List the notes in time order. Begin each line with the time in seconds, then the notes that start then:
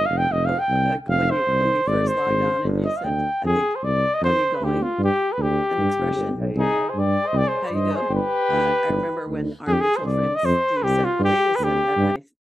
0.06 F5
0.10 F1
0.18 G5
0.30 F1 D#5
0.45 F5
0.59 G5
0.69 C2
1.08 F1 F5
1.30 C5
1.47 C2
1.86 G#1 D5
2.07 C5
2.26 G#1
2.64 G1
2.84 D#5
2.97 F5
3.04 D2 G5
3.44 F2 G#4
3.75 C5
3.83 C2 D5
4.14 D#5
4.22 F2 C5
4.55 B4
4.61 D2 G4
4.83 F4
4.99 G2
5.04 G4
5.32 B4
5.38 D2
5.42 G4
5.78 G2
5.97 F1
6.15 G1
6.35 B1
6.55 C2 G#4
6.59 D#4
6.89 G#4 C5
6.95 G2 D5
7.00 G4
7.26 C5 D#5
7.33 C2 G4
7.38 D5
7.44 G#4
7.48 C5
7.63 B4 D5
7.72 G2 C5 D#5
7.92 G#4 C5
8.09 G1 G4
8.15 B4
8.50 D2
8.89 G1
9.27 D2
9.67 F2 G#4
9.73 G4
9.81 G#4
9.96 C5
10.04 C2 D5
10.35 D#5
10.44 F2 C5
10.77 B4
10.82 C2 G4
11.04 F4
11.20 G2
11.24 G4
11.55 B4
11.60 D2
11.64 G4
11.97 G2